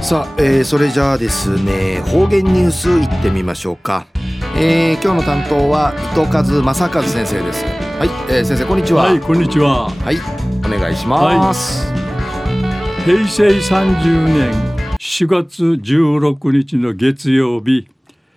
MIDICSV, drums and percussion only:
0, 0, Header, 1, 2, 480
1, 0, Start_track
1, 0, Tempo, 521286
1, 1902, Time_signature, 4, 2, 24, 8
1, 6697, Tempo, 517688
1, 13831, End_track
2, 0, Start_track
2, 0, Title_t, "Drums"
2, 109, Note_on_c, 9, 42, 51
2, 201, Note_off_c, 9, 42, 0
2, 220, Note_on_c, 9, 42, 58
2, 312, Note_off_c, 9, 42, 0
2, 353, Note_on_c, 9, 42, 48
2, 354, Note_on_c, 9, 36, 92
2, 445, Note_off_c, 9, 42, 0
2, 446, Note_off_c, 9, 36, 0
2, 468, Note_on_c, 9, 38, 115
2, 560, Note_off_c, 9, 38, 0
2, 595, Note_on_c, 9, 42, 59
2, 687, Note_off_c, 9, 42, 0
2, 710, Note_on_c, 9, 42, 80
2, 802, Note_off_c, 9, 42, 0
2, 832, Note_on_c, 9, 42, 44
2, 924, Note_off_c, 9, 42, 0
2, 939, Note_on_c, 9, 36, 92
2, 946, Note_on_c, 9, 42, 86
2, 1031, Note_off_c, 9, 36, 0
2, 1038, Note_off_c, 9, 42, 0
2, 1073, Note_on_c, 9, 42, 51
2, 1165, Note_off_c, 9, 42, 0
2, 1183, Note_on_c, 9, 36, 107
2, 1184, Note_on_c, 9, 42, 73
2, 1275, Note_off_c, 9, 36, 0
2, 1276, Note_off_c, 9, 42, 0
2, 1316, Note_on_c, 9, 42, 56
2, 1408, Note_off_c, 9, 42, 0
2, 1433, Note_on_c, 9, 38, 103
2, 1525, Note_off_c, 9, 38, 0
2, 1549, Note_on_c, 9, 42, 49
2, 1551, Note_on_c, 9, 36, 85
2, 1641, Note_off_c, 9, 42, 0
2, 1644, Note_off_c, 9, 36, 0
2, 1665, Note_on_c, 9, 42, 84
2, 1757, Note_off_c, 9, 42, 0
2, 1796, Note_on_c, 9, 42, 58
2, 1888, Note_off_c, 9, 42, 0
2, 1903, Note_on_c, 9, 36, 106
2, 1905, Note_on_c, 9, 49, 78
2, 1908, Note_on_c, 9, 38, 97
2, 1995, Note_off_c, 9, 36, 0
2, 1997, Note_off_c, 9, 49, 0
2, 2000, Note_off_c, 9, 38, 0
2, 2271, Note_on_c, 9, 36, 118
2, 2276, Note_on_c, 9, 38, 102
2, 2363, Note_off_c, 9, 36, 0
2, 2368, Note_off_c, 9, 38, 0
2, 2624, Note_on_c, 9, 36, 108
2, 2630, Note_on_c, 9, 38, 110
2, 2717, Note_off_c, 9, 36, 0
2, 2722, Note_off_c, 9, 38, 0
2, 2865, Note_on_c, 9, 36, 107
2, 2866, Note_on_c, 9, 49, 84
2, 2870, Note_on_c, 9, 38, 95
2, 2957, Note_off_c, 9, 36, 0
2, 2958, Note_off_c, 9, 49, 0
2, 2962, Note_off_c, 9, 38, 0
2, 3824, Note_on_c, 9, 36, 93
2, 3825, Note_on_c, 9, 49, 92
2, 3916, Note_off_c, 9, 36, 0
2, 3918, Note_off_c, 9, 49, 0
2, 3954, Note_on_c, 9, 42, 32
2, 4046, Note_off_c, 9, 42, 0
2, 4062, Note_on_c, 9, 42, 65
2, 4065, Note_on_c, 9, 36, 104
2, 4154, Note_off_c, 9, 42, 0
2, 4157, Note_off_c, 9, 36, 0
2, 4193, Note_on_c, 9, 42, 49
2, 4197, Note_on_c, 9, 36, 84
2, 4285, Note_off_c, 9, 42, 0
2, 4289, Note_off_c, 9, 36, 0
2, 4314, Note_on_c, 9, 38, 119
2, 4407, Note_off_c, 9, 38, 0
2, 4545, Note_on_c, 9, 42, 75
2, 4637, Note_off_c, 9, 42, 0
2, 4669, Note_on_c, 9, 42, 44
2, 4761, Note_off_c, 9, 42, 0
2, 4779, Note_on_c, 9, 42, 89
2, 4871, Note_off_c, 9, 42, 0
2, 4909, Note_on_c, 9, 42, 33
2, 5001, Note_off_c, 9, 42, 0
2, 5016, Note_on_c, 9, 42, 74
2, 5108, Note_off_c, 9, 42, 0
2, 5148, Note_on_c, 9, 42, 54
2, 5153, Note_on_c, 9, 36, 96
2, 5240, Note_off_c, 9, 42, 0
2, 5246, Note_off_c, 9, 36, 0
2, 5267, Note_on_c, 9, 38, 110
2, 5359, Note_off_c, 9, 38, 0
2, 5386, Note_on_c, 9, 42, 36
2, 5390, Note_on_c, 9, 36, 84
2, 5478, Note_off_c, 9, 42, 0
2, 5482, Note_off_c, 9, 36, 0
2, 5501, Note_on_c, 9, 46, 89
2, 5593, Note_off_c, 9, 46, 0
2, 5630, Note_on_c, 9, 42, 59
2, 5722, Note_off_c, 9, 42, 0
2, 5744, Note_on_c, 9, 42, 77
2, 5836, Note_off_c, 9, 42, 0
2, 5979, Note_on_c, 9, 42, 70
2, 5981, Note_on_c, 9, 36, 101
2, 6071, Note_off_c, 9, 42, 0
2, 6074, Note_off_c, 9, 36, 0
2, 6108, Note_on_c, 9, 42, 50
2, 6114, Note_on_c, 9, 36, 95
2, 6200, Note_off_c, 9, 42, 0
2, 6206, Note_off_c, 9, 36, 0
2, 6229, Note_on_c, 9, 38, 120
2, 6321, Note_off_c, 9, 38, 0
2, 6351, Note_on_c, 9, 42, 35
2, 6443, Note_off_c, 9, 42, 0
2, 6465, Note_on_c, 9, 42, 68
2, 6557, Note_off_c, 9, 42, 0
2, 6586, Note_on_c, 9, 42, 43
2, 6678, Note_off_c, 9, 42, 0
2, 6696, Note_on_c, 9, 42, 86
2, 6789, Note_off_c, 9, 42, 0
2, 6819, Note_on_c, 9, 42, 35
2, 6911, Note_off_c, 9, 42, 0
2, 6933, Note_on_c, 9, 42, 76
2, 7026, Note_off_c, 9, 42, 0
2, 7063, Note_on_c, 9, 42, 56
2, 7069, Note_on_c, 9, 36, 102
2, 7156, Note_off_c, 9, 42, 0
2, 7161, Note_off_c, 9, 36, 0
2, 7186, Note_on_c, 9, 38, 102
2, 7279, Note_off_c, 9, 38, 0
2, 7302, Note_on_c, 9, 42, 34
2, 7395, Note_off_c, 9, 42, 0
2, 7410, Note_on_c, 9, 36, 87
2, 7414, Note_on_c, 9, 46, 92
2, 7503, Note_off_c, 9, 36, 0
2, 7507, Note_off_c, 9, 46, 0
2, 7543, Note_on_c, 9, 42, 52
2, 7635, Note_off_c, 9, 42, 0
2, 7657, Note_on_c, 9, 42, 86
2, 7658, Note_on_c, 9, 36, 95
2, 7749, Note_off_c, 9, 42, 0
2, 7751, Note_off_c, 9, 36, 0
2, 7896, Note_on_c, 9, 42, 66
2, 7900, Note_on_c, 9, 36, 90
2, 7989, Note_off_c, 9, 42, 0
2, 7993, Note_off_c, 9, 36, 0
2, 8028, Note_on_c, 9, 42, 50
2, 8034, Note_on_c, 9, 36, 99
2, 8121, Note_off_c, 9, 42, 0
2, 8127, Note_off_c, 9, 36, 0
2, 8146, Note_on_c, 9, 38, 123
2, 8239, Note_off_c, 9, 38, 0
2, 8379, Note_on_c, 9, 42, 68
2, 8472, Note_off_c, 9, 42, 0
2, 8503, Note_on_c, 9, 42, 46
2, 8596, Note_off_c, 9, 42, 0
2, 8615, Note_on_c, 9, 42, 81
2, 8708, Note_off_c, 9, 42, 0
2, 8854, Note_on_c, 9, 42, 73
2, 8947, Note_off_c, 9, 42, 0
2, 8985, Note_on_c, 9, 42, 60
2, 8986, Note_on_c, 9, 38, 38
2, 8991, Note_on_c, 9, 36, 90
2, 9078, Note_off_c, 9, 42, 0
2, 9079, Note_off_c, 9, 38, 0
2, 9084, Note_off_c, 9, 36, 0
2, 9105, Note_on_c, 9, 38, 107
2, 9198, Note_off_c, 9, 38, 0
2, 9224, Note_on_c, 9, 42, 36
2, 9229, Note_on_c, 9, 36, 97
2, 9316, Note_off_c, 9, 42, 0
2, 9322, Note_off_c, 9, 36, 0
2, 9341, Note_on_c, 9, 46, 88
2, 9434, Note_off_c, 9, 46, 0
2, 9466, Note_on_c, 9, 42, 58
2, 9559, Note_off_c, 9, 42, 0
2, 9578, Note_on_c, 9, 42, 83
2, 9671, Note_off_c, 9, 42, 0
2, 9706, Note_on_c, 9, 42, 34
2, 9798, Note_off_c, 9, 42, 0
2, 9818, Note_on_c, 9, 42, 74
2, 9822, Note_on_c, 9, 36, 108
2, 9911, Note_off_c, 9, 42, 0
2, 9914, Note_off_c, 9, 36, 0
2, 9951, Note_on_c, 9, 42, 48
2, 9956, Note_on_c, 9, 36, 98
2, 10044, Note_off_c, 9, 42, 0
2, 10049, Note_off_c, 9, 36, 0
2, 10069, Note_on_c, 9, 38, 119
2, 10162, Note_off_c, 9, 38, 0
2, 10191, Note_on_c, 9, 42, 34
2, 10284, Note_off_c, 9, 42, 0
2, 10307, Note_on_c, 9, 42, 74
2, 10399, Note_off_c, 9, 42, 0
2, 10431, Note_on_c, 9, 42, 43
2, 10524, Note_off_c, 9, 42, 0
2, 10544, Note_on_c, 9, 42, 93
2, 10637, Note_off_c, 9, 42, 0
2, 10673, Note_on_c, 9, 42, 39
2, 10766, Note_off_c, 9, 42, 0
2, 10789, Note_on_c, 9, 42, 73
2, 10882, Note_off_c, 9, 42, 0
2, 10916, Note_on_c, 9, 42, 59
2, 10917, Note_on_c, 9, 36, 97
2, 11009, Note_off_c, 9, 42, 0
2, 11010, Note_off_c, 9, 36, 0
2, 11035, Note_on_c, 9, 38, 104
2, 11127, Note_off_c, 9, 38, 0
2, 11155, Note_on_c, 9, 42, 36
2, 11248, Note_off_c, 9, 42, 0
2, 11256, Note_on_c, 9, 36, 99
2, 11267, Note_on_c, 9, 46, 92
2, 11349, Note_off_c, 9, 36, 0
2, 11360, Note_off_c, 9, 46, 0
2, 11394, Note_on_c, 9, 42, 58
2, 11486, Note_off_c, 9, 42, 0
2, 11503, Note_on_c, 9, 36, 106
2, 11503, Note_on_c, 9, 42, 86
2, 11596, Note_off_c, 9, 36, 0
2, 11596, Note_off_c, 9, 42, 0
2, 11632, Note_on_c, 9, 42, 35
2, 11725, Note_off_c, 9, 42, 0
2, 11740, Note_on_c, 9, 42, 67
2, 11744, Note_on_c, 9, 36, 100
2, 11833, Note_off_c, 9, 42, 0
2, 11836, Note_off_c, 9, 36, 0
2, 11870, Note_on_c, 9, 42, 47
2, 11877, Note_on_c, 9, 36, 92
2, 11963, Note_off_c, 9, 42, 0
2, 11969, Note_off_c, 9, 36, 0
2, 11991, Note_on_c, 9, 38, 116
2, 12083, Note_off_c, 9, 38, 0
2, 12112, Note_on_c, 9, 42, 37
2, 12205, Note_off_c, 9, 42, 0
2, 12229, Note_on_c, 9, 42, 71
2, 12321, Note_off_c, 9, 42, 0
2, 12353, Note_on_c, 9, 42, 43
2, 12446, Note_off_c, 9, 42, 0
2, 12465, Note_on_c, 9, 42, 96
2, 12558, Note_off_c, 9, 42, 0
2, 12591, Note_on_c, 9, 42, 41
2, 12684, Note_off_c, 9, 42, 0
2, 12704, Note_on_c, 9, 42, 79
2, 12797, Note_off_c, 9, 42, 0
2, 12832, Note_on_c, 9, 42, 54
2, 12833, Note_on_c, 9, 38, 37
2, 12835, Note_on_c, 9, 36, 100
2, 12925, Note_off_c, 9, 42, 0
2, 12926, Note_off_c, 9, 38, 0
2, 12927, Note_off_c, 9, 36, 0
2, 12953, Note_on_c, 9, 38, 114
2, 13046, Note_off_c, 9, 38, 0
2, 13070, Note_on_c, 9, 36, 92
2, 13162, Note_off_c, 9, 36, 0
2, 13181, Note_on_c, 9, 46, 91
2, 13274, Note_off_c, 9, 46, 0
2, 13310, Note_on_c, 9, 42, 55
2, 13403, Note_off_c, 9, 42, 0
2, 13420, Note_on_c, 9, 42, 82
2, 13513, Note_off_c, 9, 42, 0
2, 13547, Note_on_c, 9, 42, 36
2, 13640, Note_off_c, 9, 42, 0
2, 13660, Note_on_c, 9, 42, 65
2, 13661, Note_on_c, 9, 36, 105
2, 13753, Note_off_c, 9, 42, 0
2, 13754, Note_off_c, 9, 36, 0
2, 13786, Note_on_c, 9, 42, 50
2, 13793, Note_on_c, 9, 36, 92
2, 13831, Note_off_c, 9, 36, 0
2, 13831, Note_off_c, 9, 42, 0
2, 13831, End_track
0, 0, End_of_file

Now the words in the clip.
さあ、えー、それじゃあですね方言ニュースいってみましょうか、えー、今日の担当は伊藤和正和先生です。はい、えー、先生こんにちは。はいこんにちは。はいお願いします、はい、平成30年4月16日の月曜日